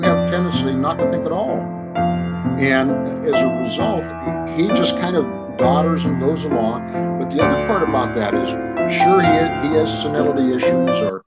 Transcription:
X:1
M:4/4
L:1/16
Q:1/4=66
K:F
V:1 name="Upright piano"
d4 c4 f6 e2- | e4 d4 c4 z4 | d6 e g f6 c d |]
V:2 name="Upright piano" clef=bass
F,,2 C,2 [A,C]2 F,2 F,,2 C,2 [A,C]2 F,2 | E,,2 E,2 [B,C]2 G,2 F,,2 C,2 [A,F]2 F,2 | D,,2 A,,2 [CF]2 F,2 D,,2 A,,2 [CF]2 F,2 |]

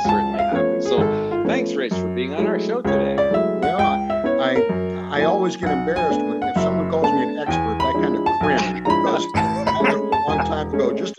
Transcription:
X:1
M:4/4
L:1/8
Q:"Swing" 1/4=129
K:A
V:1 name="Upright piano"
a [e^e] c G A ^E z2 | z4 c d e f | =g e c _B2 z ^g2 | f g2 f e z a2 |
[=g^g] b2 a g z [_b=b]2 | a b2 a g z3 |]
V:2 name="Upright piano"
C,,2 [^E,A,B,C] z G,,,2 [E,A,B,C] z | F,,2 [F,G,A,E] z [C,,C,]2 [F,G,A,E] z | C,,2 [B,CE] z F,,2 [F,^A,E] z | B,,,2 [A,B,D] z [F,,,F,,]2 [A,B,D] z |
E,,2 [=F,G,DE] z B,,,2 [F,G,DE] z | A,,,2 [G,A,C] z E,,,2 [G,A,C] z |]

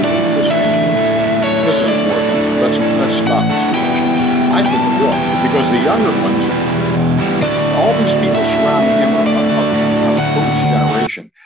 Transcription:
X:1
M:4/4
L:1/16
Q:1/4=65
K:D
V:1 name="Electric slide guitar"
d2 e4 c2 d6 f2 | g4 a2 g4 z6 | d4 e4 d4 f4 |]
V:2 name="Distorted electric guitar"
[A,,E,A,DEA]2 [A,DEA]2 [A,,E,A,DEA] [A,DEA] [A,DEA] [A,DEA]2 [A,DEA] [A,DEA]2 [A,,E,A,DEA] [A,DEA]2 [A,DEA] | [E,,B,,E,G,B,E]2 [E,G,B,E]2 [E,,B,,E,G,B,E] [E,G,B,E] [E,G,B,E] [E,G,B,E]2 [E,G,B,E] [E,G,B,E]2 [E,,B,,E,G,B,E] [E,G,B,E]2 [E,G,B,E] | [D,,A,,D,A,F]2 [A,,D,A,F]2 [D,,A,,D,A,F] [D,A,F] [A,,D,A,F] [D,A,F]2 [D,A,F] [A,,D,A,F]2 [D,,A,,D,A,F] [D,A,F]2 [D,A,F] |]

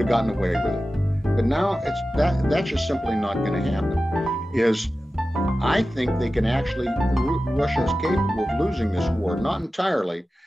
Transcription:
X:1
M:4/4
L:1/8
Q:"Swing" 1/4=199
K:Gmix
V:1 name="Grand piano"
e G c f e3 z | z2 d e f3 z | z2 e f g3 z | z2 g a b3 z |
z2 a b c'3 z | z3 B c f a c' | b d f a b c' (3b a g | f4 z4 |]
V:2 name="Grand piano"
[D,G,CD]2 z2 [E,A,DG]3 z | [E,A,DG] z4 z [C,F,B,E]2 | [E,A,DG] z4 z [_E,_A,^C^F] [D,G,=C=F]- | [D,G,CF] [E,A,DG] z [E,A,DG] z4 |
z3 [D,G,CF] z [E,A,DG] z2 | [F,B,EA] z4 z [D,G,CF] z | z3 [C,F,B,E] z [D,G,CG] z2 | z3 [C,F,B,E] z [D,G,CF] z2 |]
V:3 name="Upright bass" clef=bass
C,,2 B,,,2 A,,,2 G,,,2 | G,,,2 A,,,2 B,,,2 C,,2 | D,,2 E,,2 F,,2 C,,2 | D,,2 E,,2 F,,2 A,,2 |
D,,2 E,,2 C,,2 A,,,2 | G,,,2 C,,2 A,,, z B,,,2 | C,,2 D,,2 E,,2 G,, z | D,,2 F,,2 E,,2 D,,2 |]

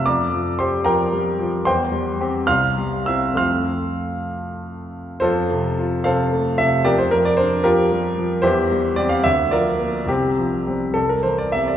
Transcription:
X:1
M:6/8
L:1/16
Q:3/8=73
K:F
V:1 name="Grand piano"
[dbd']4 [cc']2 [Bgb]6 | [cgc']6 [fc'f']4 [ee']2 | [fc'f']6 z6 | [FAc]6 [Acf]4 e2 |
[GBd] c B d c2 [FGB]6 | [EGc]4 d f e2 [FBd]4 | [CG]6 A B c d e d |]
V:2 name="Grand piano" clef=bass
F,,2 F,2 G2 F,2 G,2 F,2 | E,,2 G,2 [CG]2 C,,2 G,2 [CE]2 | [F,,A,CF]12 | F,,2 C,2 F2 C,2 A,2 C,2 |
F,,2 F,2 D2 F,2 G,2 F,2 | E,,2 G,2 [G,C]2 D,,2 F,2 B,2 | C,,2 F,2 [G,C]2 C,,2 E,2 [G,C]2 |]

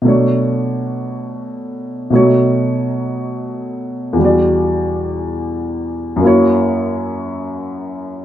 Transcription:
X:1
M:4/4
L:1/8
Q:"Swing" 1/4=58
K:Bm
V:1 name="Grand piano"
[B,,F,A,Dc]4 [B,,F,A,^Dc]4 | [E,,E,G,Fd]4 [F,,F,^A,Ec]4 |]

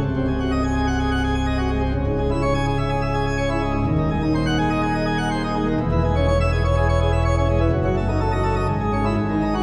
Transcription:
X:1
M:4/4
L:1/16
Q:1/4=125
K:C#m
V:1 name="Pipe organ"
^B,,, ^B,, G, F d g G f G f G g d F G, B,, | C,, G,, G, E c g G e G e G g c E G, G,, | D,, D, G, D ^B f G d G d G f B D G, D, | E,, E, G, C c e G c G c G e c C G, E, |
F,, F, A, D A d A d G,, G, C E G,, D, D F |]
V:2 name="Pipe organ" clef=bass
^B,,,,16 | C,,,16 | D,,,16 | E,,,16 |
F,,,8 G,,,4 G,,,4 |]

